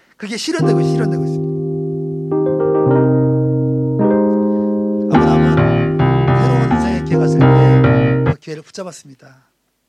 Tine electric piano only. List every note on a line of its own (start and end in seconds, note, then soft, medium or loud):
0.59 2.83 D#3 medium
0.59 2.84 C4 medium
0.59 2.29 F4 medium
0.64 2.29 G4 medium
2.32 2.46 D#4 medium
2.32 2.46 G4 medium
2.46 2.59 C5 medium
2.60 2.73 G4 medium
2.60 2.74 A#4 medium
2.75 2.94 D#4 medium
2.75 3.01 G4 medium
2.86 3.98 C3 medium
2.86 3.99 C4 medium
2.86 2.95 D4 medium
2.91 4.00 A#4 medium
2.96 3.99 D#4 medium
3.99 5.11 G#3 medium
3.99 5.12 D#4 medium
3.99 5.13 G4 medium
4.04 4.09 B4 medium
4.10 5.17 C5 medium
5.12 7.07 D#3 medium
5.12 7.08 C4 medium
5.12 7.09 F4 medium
5.17 7.10 G4 medium
7.11 7.40 D#3 medium
7.11 7.39 C4 medium
7.11 7.41 F4 medium
7.11 7.42 A#4 medium
7.38 8.34 C3 medium
7.38 8.34 C4 medium
7.38 8.34 D#4 medium
7.43 8.34 A#4 medium